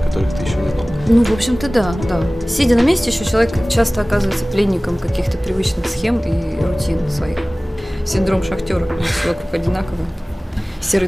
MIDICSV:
0, 0, Header, 1, 6, 480
1, 0, Start_track
1, 0, Tempo, 382166
1, 623, Time_signature, 4, 2, 24, 8
1, 13379, End_track
2, 0, Start_track
2, 0, Title_t, "Vibraphone"
2, 0, Program_c, 0, 11
2, 0, Note_on_c, 0, 74, 77
2, 579, Note_off_c, 0, 74, 0
2, 624, Note_on_c, 0, 73, 91
2, 840, Note_off_c, 0, 73, 0
2, 862, Note_on_c, 0, 71, 83
2, 1079, Note_off_c, 0, 71, 0
2, 1100, Note_on_c, 0, 69, 86
2, 1318, Note_off_c, 0, 69, 0
2, 1345, Note_on_c, 0, 71, 85
2, 1795, Note_off_c, 0, 71, 0
2, 1824, Note_on_c, 0, 69, 79
2, 2040, Note_off_c, 0, 69, 0
2, 2064, Note_on_c, 0, 68, 77
2, 2515, Note_off_c, 0, 68, 0
2, 2545, Note_on_c, 0, 73, 103
2, 2761, Note_off_c, 0, 73, 0
2, 2783, Note_on_c, 0, 71, 89
2, 2999, Note_off_c, 0, 71, 0
2, 3022, Note_on_c, 0, 69, 90
2, 3239, Note_off_c, 0, 69, 0
2, 3264, Note_on_c, 0, 71, 84
2, 3714, Note_off_c, 0, 71, 0
2, 3741, Note_on_c, 0, 74, 82
2, 4419, Note_off_c, 0, 74, 0
2, 4463, Note_on_c, 0, 73, 94
2, 4679, Note_off_c, 0, 73, 0
2, 4703, Note_on_c, 0, 71, 81
2, 4919, Note_off_c, 0, 71, 0
2, 4938, Note_on_c, 0, 69, 83
2, 5156, Note_off_c, 0, 69, 0
2, 5181, Note_on_c, 0, 71, 82
2, 5633, Note_off_c, 0, 71, 0
2, 5664, Note_on_c, 0, 69, 80
2, 5880, Note_off_c, 0, 69, 0
2, 5904, Note_on_c, 0, 68, 77
2, 6355, Note_off_c, 0, 68, 0
2, 6383, Note_on_c, 0, 73, 99
2, 6599, Note_off_c, 0, 73, 0
2, 6624, Note_on_c, 0, 71, 89
2, 6840, Note_off_c, 0, 71, 0
2, 6862, Note_on_c, 0, 69, 88
2, 7079, Note_off_c, 0, 69, 0
2, 7106, Note_on_c, 0, 71, 83
2, 7556, Note_off_c, 0, 71, 0
2, 7581, Note_on_c, 0, 74, 77
2, 8259, Note_off_c, 0, 74, 0
2, 8303, Note_on_c, 0, 73, 91
2, 8519, Note_off_c, 0, 73, 0
2, 8541, Note_on_c, 0, 71, 83
2, 8758, Note_off_c, 0, 71, 0
2, 8780, Note_on_c, 0, 69, 88
2, 8997, Note_off_c, 0, 69, 0
2, 9024, Note_on_c, 0, 71, 84
2, 9475, Note_off_c, 0, 71, 0
2, 9503, Note_on_c, 0, 69, 81
2, 9719, Note_off_c, 0, 69, 0
2, 9744, Note_on_c, 0, 68, 77
2, 10194, Note_off_c, 0, 68, 0
2, 10225, Note_on_c, 0, 73, 98
2, 10440, Note_off_c, 0, 73, 0
2, 10464, Note_on_c, 0, 71, 87
2, 10680, Note_off_c, 0, 71, 0
2, 10703, Note_on_c, 0, 69, 87
2, 10919, Note_off_c, 0, 69, 0
2, 10943, Note_on_c, 0, 71, 84
2, 11394, Note_off_c, 0, 71, 0
2, 11421, Note_on_c, 0, 74, 79
2, 12099, Note_off_c, 0, 74, 0
2, 12143, Note_on_c, 0, 74, 85
2, 12366, Note_off_c, 0, 74, 0
2, 13379, End_track
3, 0, Start_track
3, 0, Title_t, "Felt piano"
3, 0, Program_c, 1, 0
3, 0, Control_c, 1, 64, 127
3, 0, Note_on_c, 1, 47, 73
3, 0, Note_on_c, 1, 59, 64
3, 0, Note_on_c, 1, 66, 63
3, 0, Note_on_c, 1, 74, 79
3, 550, Note_off_c, 1, 47, 0
3, 564, Note_off_c, 1, 59, 0
3, 579, Note_off_c, 1, 66, 0
3, 580, Note_on_c, 1, 50, 75
3, 593, Note_off_c, 1, 74, 0
3, 608, Note_on_c, 1, 57, 66
3, 637, Note_on_c, 1, 66, 66
3, 640, Control_c, 1, 64, 0
3, 665, Note_on_c, 1, 74, 78
3, 826, Control_c, 1, 64, 127
3, 2482, Note_off_c, 1, 50, 0
3, 2494, Note_on_c, 1, 52, 72
3, 2497, Note_off_c, 1, 57, 0
3, 2512, Note_off_c, 1, 66, 0
3, 2522, Note_on_c, 1, 64, 63
3, 2526, Note_off_c, 1, 74, 0
3, 2551, Note_on_c, 1, 68, 69
3, 2562, Control_c, 1, 64, 0
3, 2580, Note_on_c, 1, 71, 75
3, 2772, Control_c, 1, 64, 127
3, 4399, Note_off_c, 1, 52, 0
3, 4414, Note_off_c, 1, 64, 0
3, 4418, Note_on_c, 1, 47, 72
3, 4429, Note_off_c, 1, 68, 0
3, 4443, Note_off_c, 1, 71, 0
3, 4446, Note_on_c, 1, 59, 62
3, 4475, Note_on_c, 1, 66, 57
3, 4478, Control_c, 1, 64, 0
3, 4504, Note_on_c, 1, 74, 75
3, 4683, Control_c, 1, 64, 127
3, 8230, Note_off_c, 1, 47, 0
3, 8244, Note_off_c, 1, 59, 0
3, 8259, Note_off_c, 1, 66, 0
3, 8260, Note_on_c, 1, 50, 72
3, 8273, Note_off_c, 1, 74, 0
3, 8289, Note_on_c, 1, 57, 64
3, 8317, Note_on_c, 1, 66, 66
3, 8322, Control_c, 1, 64, 0
3, 8346, Note_on_c, 1, 74, 80
3, 8549, Control_c, 1, 64, 127
3, 10163, Note_off_c, 1, 50, 0
3, 10173, Note_on_c, 1, 52, 67
3, 10177, Note_off_c, 1, 57, 0
3, 10192, Note_off_c, 1, 66, 0
3, 10202, Note_on_c, 1, 64, 60
3, 10206, Note_off_c, 1, 74, 0
3, 10231, Note_on_c, 1, 68, 68
3, 10237, Control_c, 1, 64, 0
3, 10260, Note_on_c, 1, 71, 78
3, 10470, Control_c, 1, 64, 127
3, 12079, Note_off_c, 1, 52, 0
3, 12094, Note_off_c, 1, 64, 0
3, 12108, Note_off_c, 1, 68, 0
3, 12123, Note_off_c, 1, 71, 0
3, 12142, Note_on_c, 1, 66, 77
3, 12142, Note_on_c, 1, 74, 97
3, 12143, Note_on_c, 1, 47, 85
3, 12143, Note_on_c, 1, 59, 82
3, 12161, Control_c, 1, 64, 0
3, 12366, Note_off_c, 1, 47, 0
3, 12366, Note_off_c, 1, 59, 0
3, 12366, Note_off_c, 1, 66, 0
3, 12366, Note_off_c, 1, 74, 0
3, 13379, End_track
4, 0, Start_track
4, 0, Title_t, "Ambient pad"
4, 0, Program_c, 2, 92
4, 0, Note_on_c, 2, 50, 78
4, 0, Note_on_c, 2, 54, 70
4, 0, Note_on_c, 2, 59, 74
4, 0, Note_on_c, 2, 66, 86
4, 585, Note_off_c, 2, 59, 0
4, 622, Note_on_c, 2, 57, 73
4, 2493, Note_off_c, 2, 50, 0
4, 2493, Note_off_c, 2, 54, 0
4, 2493, Note_off_c, 2, 66, 0
4, 2523, Note_off_c, 2, 57, 0
4, 2543, Note_on_c, 2, 47, 80
4, 2543, Note_on_c, 2, 52, 73
4, 2543, Note_on_c, 2, 56, 73
4, 2543, Note_on_c, 2, 64, 84
4, 4443, Note_off_c, 2, 56, 0
4, 4443, Note_off_c, 2, 64, 0
4, 4444, Note_off_c, 2, 47, 0
4, 4444, Note_off_c, 2, 52, 0
4, 13379, End_track
5, 0, Start_track
5, 0, Title_t, "808-style bass"
5, 0, Program_c, 3, 38
5, 0, Note_on_c, 3, 38, 112
5, 249, Note_off_c, 3, 38, 0
5, 261, Note_on_c, 3, 35, 106
5, 608, Note_off_c, 3, 35, 0
5, 623, Note_on_c, 3, 38, 114
5, 853, Note_off_c, 3, 38, 0
5, 862, Note_on_c, 3, 38, 102
5, 1093, Note_off_c, 3, 38, 0
5, 1103, Note_on_c, 3, 50, 107
5, 1333, Note_off_c, 3, 50, 0
5, 1344, Note_on_c, 3, 38, 115
5, 2183, Note_on_c, 3, 37, 100
5, 2202, Note_off_c, 3, 38, 0
5, 2525, Note_off_c, 3, 37, 0
5, 2543, Note_on_c, 3, 28, 112
5, 2773, Note_off_c, 3, 28, 0
5, 2782, Note_on_c, 3, 28, 105
5, 3243, Note_off_c, 3, 28, 0
5, 3263, Note_on_c, 3, 40, 108
5, 3724, Note_off_c, 3, 40, 0
5, 3742, Note_on_c, 3, 28, 111
5, 3982, Note_on_c, 3, 30, 96
5, 4001, Note_off_c, 3, 28, 0
5, 4094, Note_off_c, 3, 30, 0
5, 4101, Note_on_c, 3, 40, 104
5, 4448, Note_off_c, 3, 40, 0
5, 4463, Note_on_c, 3, 35, 107
5, 4693, Note_off_c, 3, 35, 0
5, 4702, Note_on_c, 3, 35, 100
5, 4933, Note_off_c, 3, 35, 0
5, 4943, Note_on_c, 3, 35, 108
5, 5173, Note_off_c, 3, 35, 0
5, 5183, Note_on_c, 3, 47, 108
5, 6335, Note_off_c, 3, 47, 0
5, 6383, Note_on_c, 3, 35, 108
5, 6613, Note_off_c, 3, 35, 0
5, 6622, Note_on_c, 3, 35, 101
5, 7083, Note_off_c, 3, 35, 0
5, 7104, Note_on_c, 3, 35, 111
5, 7463, Note_on_c, 3, 54, 101
5, 7482, Note_off_c, 3, 35, 0
5, 7577, Note_off_c, 3, 54, 0
5, 7583, Note_on_c, 3, 38, 107
5, 7929, Note_off_c, 3, 38, 0
5, 7942, Note_on_c, 3, 35, 102
5, 8288, Note_off_c, 3, 35, 0
5, 8303, Note_on_c, 3, 38, 111
5, 8533, Note_off_c, 3, 38, 0
5, 8542, Note_on_c, 3, 38, 105
5, 8773, Note_off_c, 3, 38, 0
5, 8783, Note_on_c, 3, 50, 112
5, 9013, Note_off_c, 3, 50, 0
5, 9023, Note_on_c, 3, 38, 107
5, 9862, Note_on_c, 3, 37, 99
5, 9881, Note_off_c, 3, 38, 0
5, 10205, Note_off_c, 3, 37, 0
5, 10222, Note_on_c, 3, 28, 107
5, 10453, Note_off_c, 3, 28, 0
5, 10461, Note_on_c, 3, 28, 102
5, 10923, Note_off_c, 3, 28, 0
5, 10943, Note_on_c, 3, 40, 105
5, 11404, Note_off_c, 3, 40, 0
5, 11422, Note_on_c, 3, 28, 110
5, 11663, Note_off_c, 3, 28, 0
5, 12142, Note_on_c, 3, 35, 105
5, 12589, Note_off_c, 3, 35, 0
5, 13379, End_track
6, 0, Start_track
6, 0, Title_t, "Drums"
6, 145, Note_on_c, 9, 42, 81
6, 261, Note_on_c, 9, 36, 102
6, 271, Note_off_c, 9, 42, 0
6, 379, Note_on_c, 9, 46, 63
6, 383, Note_on_c, 9, 42, 68
6, 387, Note_off_c, 9, 36, 0
6, 503, Note_off_c, 9, 42, 0
6, 503, Note_on_c, 9, 42, 65
6, 505, Note_off_c, 9, 46, 0
6, 623, Note_off_c, 9, 42, 0
6, 623, Note_on_c, 9, 36, 115
6, 623, Note_on_c, 9, 42, 93
6, 748, Note_off_c, 9, 36, 0
6, 748, Note_off_c, 9, 42, 0
6, 862, Note_on_c, 9, 36, 101
6, 987, Note_off_c, 9, 36, 0
6, 1103, Note_on_c, 9, 42, 92
6, 1228, Note_off_c, 9, 42, 0
6, 1341, Note_on_c, 9, 42, 83
6, 1343, Note_on_c, 9, 36, 91
6, 1466, Note_off_c, 9, 42, 0
6, 1469, Note_off_c, 9, 36, 0
6, 1582, Note_on_c, 9, 42, 74
6, 1583, Note_on_c, 9, 38, 127
6, 1584, Note_on_c, 9, 39, 105
6, 1708, Note_off_c, 9, 42, 0
6, 1709, Note_off_c, 9, 38, 0
6, 1710, Note_off_c, 9, 39, 0
6, 1829, Note_on_c, 9, 42, 88
6, 1955, Note_off_c, 9, 42, 0
6, 2065, Note_on_c, 9, 42, 80
6, 2190, Note_off_c, 9, 42, 0
6, 2303, Note_on_c, 9, 42, 67
6, 2422, Note_off_c, 9, 42, 0
6, 2422, Note_on_c, 9, 42, 66
6, 2542, Note_off_c, 9, 42, 0
6, 2542, Note_on_c, 9, 42, 93
6, 2543, Note_on_c, 9, 36, 115
6, 2668, Note_off_c, 9, 36, 0
6, 2668, Note_off_c, 9, 42, 0
6, 2782, Note_on_c, 9, 36, 103
6, 2783, Note_on_c, 9, 37, 66
6, 2908, Note_off_c, 9, 36, 0
6, 2909, Note_off_c, 9, 37, 0
6, 3022, Note_on_c, 9, 42, 92
6, 3148, Note_off_c, 9, 42, 0
6, 3262, Note_on_c, 9, 42, 50
6, 3263, Note_on_c, 9, 36, 90
6, 3342, Note_off_c, 9, 42, 0
6, 3342, Note_on_c, 9, 42, 66
6, 3389, Note_off_c, 9, 36, 0
6, 3422, Note_off_c, 9, 42, 0
6, 3422, Note_on_c, 9, 42, 84
6, 3502, Note_off_c, 9, 42, 0
6, 3502, Note_on_c, 9, 42, 71
6, 3503, Note_on_c, 9, 38, 127
6, 3504, Note_on_c, 9, 39, 98
6, 3627, Note_off_c, 9, 42, 0
6, 3629, Note_off_c, 9, 38, 0
6, 3630, Note_off_c, 9, 39, 0
6, 3749, Note_on_c, 9, 42, 84
6, 3875, Note_off_c, 9, 42, 0
6, 3985, Note_on_c, 9, 42, 77
6, 4101, Note_on_c, 9, 36, 106
6, 4103, Note_on_c, 9, 37, 89
6, 4110, Note_off_c, 9, 42, 0
6, 4223, Note_on_c, 9, 42, 49
6, 4227, Note_off_c, 9, 36, 0
6, 4229, Note_off_c, 9, 37, 0
6, 4303, Note_off_c, 9, 42, 0
6, 4303, Note_on_c, 9, 42, 63
6, 4383, Note_off_c, 9, 42, 0
6, 4383, Note_on_c, 9, 42, 82
6, 4463, Note_off_c, 9, 42, 0
6, 4463, Note_on_c, 9, 36, 109
6, 4463, Note_on_c, 9, 42, 86
6, 4589, Note_off_c, 9, 36, 0
6, 4589, Note_off_c, 9, 42, 0
6, 4702, Note_on_c, 9, 36, 96
6, 4828, Note_off_c, 9, 36, 0
6, 4942, Note_on_c, 9, 42, 93
6, 5068, Note_off_c, 9, 42, 0
6, 5181, Note_on_c, 9, 42, 78
6, 5184, Note_on_c, 9, 36, 89
6, 5306, Note_off_c, 9, 42, 0
6, 5309, Note_off_c, 9, 36, 0
6, 5422, Note_on_c, 9, 42, 73
6, 5423, Note_on_c, 9, 38, 125
6, 5424, Note_on_c, 9, 39, 97
6, 5547, Note_off_c, 9, 42, 0
6, 5549, Note_off_c, 9, 38, 0
6, 5550, Note_off_c, 9, 39, 0
6, 5669, Note_on_c, 9, 42, 83
6, 5795, Note_off_c, 9, 42, 0
6, 5905, Note_on_c, 9, 42, 80
6, 6031, Note_off_c, 9, 42, 0
6, 6143, Note_on_c, 9, 42, 65
6, 6263, Note_off_c, 9, 42, 0
6, 6263, Note_on_c, 9, 42, 62
6, 6383, Note_off_c, 9, 42, 0
6, 6383, Note_on_c, 9, 36, 115
6, 6383, Note_on_c, 9, 42, 90
6, 6509, Note_off_c, 9, 36, 0
6, 6509, Note_off_c, 9, 42, 0
6, 6622, Note_on_c, 9, 36, 97
6, 6748, Note_off_c, 9, 36, 0
6, 6863, Note_on_c, 9, 42, 91
6, 6988, Note_off_c, 9, 42, 0
6, 7101, Note_on_c, 9, 42, 80
6, 7104, Note_on_c, 9, 36, 92
6, 7227, Note_off_c, 9, 42, 0
6, 7229, Note_off_c, 9, 36, 0
6, 7343, Note_on_c, 9, 42, 72
6, 7344, Note_on_c, 9, 38, 118
6, 7345, Note_on_c, 9, 39, 97
6, 7468, Note_off_c, 9, 42, 0
6, 7469, Note_off_c, 9, 38, 0
6, 7470, Note_off_c, 9, 39, 0
6, 7590, Note_on_c, 9, 42, 85
6, 7715, Note_off_c, 9, 42, 0
6, 7825, Note_on_c, 9, 42, 77
6, 7942, Note_on_c, 9, 36, 98
6, 7951, Note_off_c, 9, 42, 0
6, 8060, Note_on_c, 9, 46, 59
6, 8063, Note_on_c, 9, 42, 67
6, 8067, Note_off_c, 9, 36, 0
6, 8183, Note_off_c, 9, 42, 0
6, 8183, Note_on_c, 9, 42, 64
6, 8185, Note_off_c, 9, 46, 0
6, 8303, Note_off_c, 9, 42, 0
6, 8303, Note_on_c, 9, 36, 113
6, 8303, Note_on_c, 9, 42, 90
6, 8429, Note_off_c, 9, 36, 0
6, 8429, Note_off_c, 9, 42, 0
6, 8542, Note_on_c, 9, 36, 100
6, 8668, Note_off_c, 9, 36, 0
6, 8782, Note_on_c, 9, 42, 89
6, 8908, Note_off_c, 9, 42, 0
6, 9021, Note_on_c, 9, 42, 78
6, 9023, Note_on_c, 9, 36, 88
6, 9146, Note_off_c, 9, 42, 0
6, 9149, Note_off_c, 9, 36, 0
6, 9262, Note_on_c, 9, 42, 70
6, 9263, Note_on_c, 9, 38, 122
6, 9264, Note_on_c, 9, 39, 100
6, 9388, Note_off_c, 9, 42, 0
6, 9389, Note_off_c, 9, 38, 0
6, 9390, Note_off_c, 9, 39, 0
6, 9509, Note_on_c, 9, 42, 81
6, 9635, Note_off_c, 9, 42, 0
6, 9745, Note_on_c, 9, 42, 80
6, 9870, Note_off_c, 9, 42, 0
6, 9982, Note_on_c, 9, 42, 64
6, 10102, Note_off_c, 9, 42, 0
6, 10102, Note_on_c, 9, 42, 65
6, 10222, Note_off_c, 9, 42, 0
6, 10222, Note_on_c, 9, 36, 113
6, 10222, Note_on_c, 9, 42, 91
6, 10348, Note_off_c, 9, 36, 0
6, 10348, Note_off_c, 9, 42, 0
6, 10462, Note_on_c, 9, 36, 96
6, 10462, Note_on_c, 9, 37, 66
6, 10587, Note_off_c, 9, 36, 0
6, 10588, Note_off_c, 9, 37, 0
6, 10702, Note_on_c, 9, 42, 91
6, 10828, Note_off_c, 9, 42, 0
6, 10942, Note_on_c, 9, 42, 48
6, 10943, Note_on_c, 9, 36, 92
6, 11022, Note_off_c, 9, 42, 0
6, 11022, Note_on_c, 9, 42, 65
6, 11069, Note_off_c, 9, 36, 0
6, 11102, Note_off_c, 9, 42, 0
6, 11102, Note_on_c, 9, 42, 79
6, 11182, Note_off_c, 9, 42, 0
6, 11182, Note_on_c, 9, 42, 73
6, 11183, Note_on_c, 9, 38, 123
6, 11184, Note_on_c, 9, 39, 102
6, 11307, Note_off_c, 9, 42, 0
6, 11308, Note_off_c, 9, 38, 0
6, 11309, Note_off_c, 9, 39, 0
6, 11422, Note_on_c, 9, 36, 96
6, 11429, Note_on_c, 9, 42, 84
6, 11548, Note_off_c, 9, 36, 0
6, 11554, Note_off_c, 9, 42, 0
6, 12142, Note_on_c, 9, 36, 111
6, 12142, Note_on_c, 9, 46, 93
6, 12268, Note_off_c, 9, 36, 0
6, 12268, Note_off_c, 9, 46, 0
6, 13379, End_track
0, 0, End_of_file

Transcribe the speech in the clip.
которых ты еще не знал. Ну, в общем-то, да, да. Сидя на месте, еще человек часто оказывается пленником каких-то привычных схем и рутин своих. Синдром шахтера, когда все Серый